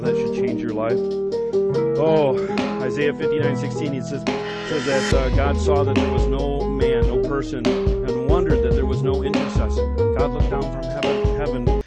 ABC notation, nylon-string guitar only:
X:1
M:4/4
L:1/16
Q:1/4=142
K:G#m
V:1 name="Nylon-string guitar"
[A,A]3 [=G,=G] [Dd]4 [G,G]4 [A,A]2 [G,G]2 | [A,A]3 [G,G]2 [=G,=G]2 [^G,^G] [G,G]4 [B,B]2 [A,A]2 | [B,B]3 [G,G] [E,E]4 [G,G]4 [B,B]2 [G,G]2 | [B,B]3 [G,G]2 [=G,=G]2 [^G,^G] [G,G]4 [B,B]2 [G,G]2 |
[A,A]3 [=G,=G] [Dd]4 [G,G]4 [A,A]2 [G,G]2 | [A,A]3 [G,G]2 [=G,=G]2 [^G,^G] [G,G]4 [B,B]2 [A,A]2 | [B,B]3 [G,G] [E,E]4 [G,G]4 [B,B]2 [G,G]2 |]